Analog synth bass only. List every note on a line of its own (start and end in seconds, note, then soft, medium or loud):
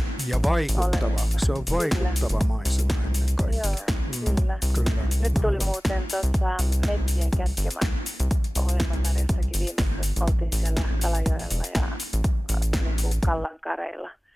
0.33 0.41 A1 loud
0.69 1.02 A1 loud
1.07 1.38 A1 medium
1.42 1.62 A1 medium
1.67 1.77 E1 medium
1.91 2.25 C2 loud
2.29 2.38 G1 medium
2.65 2.98 C2 loud
3.03 3.35 C2 medium
3.39 3.59 C2 medium
3.64 3.74 G1 medium
3.88 3.99 C2 medium
4.26 4.35 C2 loud
4.62 4.95 C2 loud
5.00 5.32 C2 medium
5.36 5.55 C2 medium
5.60 5.71 G1 medium
5.85 5.95 C2 loud
6.23 6.32 C2 loud
6.59 6.92 C2 loud
6.97 7.29 C2 medium
7.33 7.52 C2 medium
7.57 7.68 G1 loud
7.82 7.92 C2 medium
8.20 8.28 C2 loud
8.55 8.89 C2 loud
8.93 9.25 C2 medium
9.29 9.49 C2 medium
9.54 9.64 G1 medium
9.78 10.12 G1 medium
10.16 10.48 A1 medium
10.52 10.85 A1 loud
10.90 11.22 A1 medium
11.26 11.46 A1 medium
11.51 11.61 E1 loud
11.75 11.86 A1 loud
12.13 12.22 A1 loud
12.49 12.82 A1 loud
12.87 13.19 A1 medium
13.23 13.42 A1 medium